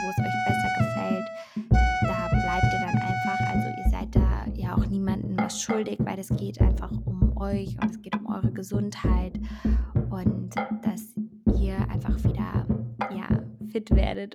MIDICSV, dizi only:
0, 0, Header, 1, 2, 480
1, 0, Start_track
1, 0, Tempo, 610376
1, 1349, Time_signature, 4, 2, 24, 8
1, 11125, End_track
2, 0, Start_track
2, 0, Title_t, "Dizi"
2, 0, Program_c, 0, 73
2, 0, Note_on_c, 0, 80, 78
2, 90, Note_off_c, 0, 80, 0
2, 90, Note_on_c, 0, 80, 52
2, 148, Note_on_c, 0, 78, 75
2, 160, Note_off_c, 0, 80, 0
2, 628, Note_on_c, 0, 76, 72
2, 640, Note_off_c, 0, 78, 0
2, 1109, Note_off_c, 0, 76, 0
2, 1363, Note_on_c, 0, 78, 88
2, 1608, Note_on_c, 0, 76, 74
2, 1620, Note_off_c, 0, 78, 0
2, 1842, Note_on_c, 0, 78, 82
2, 1853, Note_off_c, 0, 76, 0
2, 2250, Note_off_c, 0, 78, 0
2, 2255, Note_on_c, 0, 80, 54
2, 2314, Note_on_c, 0, 78, 77
2, 2326, Note_off_c, 0, 80, 0
2, 3035, Note_off_c, 0, 78, 0
2, 11125, End_track
0, 0, End_of_file